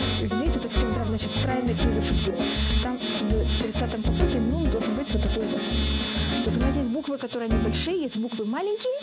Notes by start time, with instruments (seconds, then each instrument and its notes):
0.00 fingered electric bass F#1, hollow-body jazz guitar C4 F#4 A#4 D#5, snare, closed hi-hat
0.16 upright piano A#3 C4
0.31 clean electric guitar A#3, tenor saxophone F#4, muted hollow-body jazz guitar stroke, closed hi-hat
0.46 upright piano D#3 F#3 A#3 C4, hollow-body jazz guitar C4 F#4 A#4 F5, kick
0.60 muted hollow-body jazz guitar stroke, muted clean electric guitar stroke, closed hi-hat
0.74 upright piano D#3 F#3 A#3 C4, clean electric guitar G#3, hollow-body jazz guitar C4 F#4 A#4 D#5, tenor saxophone F#4, kick
0.89 fingered electric bass F#1, clean electric guitar A#3, muted hollow-body jazz guitar stroke, snare, closed hi-hat
1.05 upright piano A#3 C4, muted hollow-body jazz guitar stroke
1.20 upright piano D#3 F#3 A#3 C4, muted hollow-body jazz guitar stroke, muted clean electric guitar stroke, muted fingered electric bass stroke
1.34 fingered electric bass G#1, clean electric guitar C4, muted hollow-body jazz guitar stroke, snare
1.49 clean electric guitar A#3, hollow-body jazz guitar C4 F#4 A#4 F5
1.66 fingered electric bass E2, snare
1.78 fingered electric bass D#2, upright piano F3 G3 A#3 C#4, hollow-body jazz guitar C#4 F4 G4 D#5, kick, closed hi-hat
1.94 muted hollow-body jazz guitar stroke, muted clean electric guitar stroke
2.10 fingered electric bass D#2, clean electric guitar F#3, muted hollow-body jazz guitar stroke, kick, closed hi-hat
2.24 upright piano F3 G3 A#3 C#4, clean electric guitar G3, hollow-body jazz guitar C#4 F4 G4 D#5
2.39 hollow-body jazz guitar C#4 F4 G4 D#5, muted fingered electric bass stroke, snare, closed hi-hat
2.56 fingered electric bass C#2, upright piano A#3 C#4
2.70 clean electric guitar A#3, muted hollow-body jazz guitar stroke, kick, closed hi-hat
2.84 hollow-body jazz guitar C#4 F4 G4 F5, closed hi-hat
3.00 upright piano F3 G3 A#3 D#4, muted clean electric guitar stroke, muted hollow-body jazz guitar stroke, closed hi-hat
3.14 clean electric guitar G3, hollow-body jazz guitar C#4 F4 G4 D#5
3.30 fingered electric bass C#2, clean electric guitar A#3, muted hollow-body jazz guitar stroke, kick, snare, open hi-hat
3.45 muted hollow-body jazz guitar stroke
3.61 muted hollow-body jazz guitar stroke, snare, closed hi-hat
3.74 fingered electric bass D#2, clean electric guitar C#4, hollow-body jazz guitar C#4 F4 G4 D#5
3.89 upright piano A#3 C#4, muted clean electric guitar stroke, muted hollow-body jazz guitar stroke, snare, closed hi-hat
4.04 fingered electric bass E2, upright piano F3 G3 A#3 C#4, clean electric guitar A#3, muted hollow-body jazz guitar stroke, kick, closed hi-hat
4.19 fingered electric bass D#2, upright piano F3 G3 A#3 C#4, hollow-body jazz guitar C#4 F4 G4 D#5, kick, closed hi-hat
4.35 muted hollow-body jazz guitar stroke
4.50 fingered electric bass D#2, clean electric guitar F#3, muted hollow-body jazz guitar stroke, closed hi-hat
4.65 upright piano F3 G3 A#3 C4, clean electric guitar G3, hollow-body jazz guitar C#4 F4 G4 D#5, kick
4.80 hollow-body jazz guitar C#4 F4 G4 D#5, snare, closed hi-hat
4.96 muted fingered electric bass stroke
5.10 fingered electric bass C#2, clean electric guitar A#3, upright piano D#5, muted hollow-body jazz guitar stroke, closed hi-hat
5.26 hollow-body jazz guitar C#4 F4 G4 F5, kick, closed hi-hat
5.40 upright piano F3 G3 A#3 C#4 D#5, muted clean electric guitar stroke, muted hollow-body jazz guitar stroke, snare
5.55 clean electric guitar G3, hollow-body jazz guitar C#4 F4 G4 D#5, upright piano C#5
5.69 fingered electric bass C#2, clean electric guitar A#3, upright piano C5, muted hollow-body jazz guitar stroke
5.86 muted hollow-body jazz guitar stroke
6.00 upright piano A#4, muted clean electric guitar stroke, muted hollow-body jazz guitar stroke, muted fingered electric bass stroke, snare
6.14 fingered electric bass D#2, clean electric guitar C#4, upright piano G4, muted hollow-body jazz guitar stroke, snare
6.29 clean electric guitar A#3, upright piano A#3 C#4 F4, hollow-body jazz guitar C#4 F4 G4 F5, snare
6.45 fingered electric bass E2, upright piano F3 G3 A#3 C#4, muted hollow-body jazz guitar stroke, snare
6.60 fingered electric bass D#2, upright piano F3 G3 A#3 C#4, clean electric guitar A#3, hollow-body jazz guitar C#4 F4 G4 D#5, tenor saxophone G4, kick, snare
7.50 fingered electric bass D#2, upright piano F3 G3 A#3 C#4, clean electric guitar A#3, hollow-body jazz guitar C#4 F4 G4 D#5, tenor saxophone G4, kick, crash